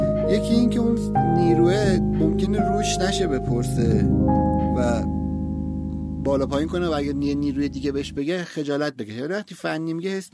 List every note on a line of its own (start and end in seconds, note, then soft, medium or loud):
0.00 1.79 G#1 soft
0.00 1.13 D#5 medium
0.23 0.70 A#4 soft
0.52 1.01 G#3 soft
0.83 1.34 A#4 soft
1.15 1.69 C3 soft
1.15 2.60 G5 medium
1.48 1.83 A#4 soft
1.84 3.74 G#1 soft
2.20 2.84 G4 soft
2.58 3.28 G#3 soft
2.58 4.28 F5 medium
3.02 3.74 G4 soft
3.47 4.14 C3 soft
3.76 6.85 G#1 soft
3.85 6.94 D#2 soft
3.91 7.03 G3 soft
3.91 4.29 G4 soft
4.02 7.11 C4 soft
4.11 7.20 D#4 soft
4.20 7.29 C5 soft
4.28 7.37 G#5 soft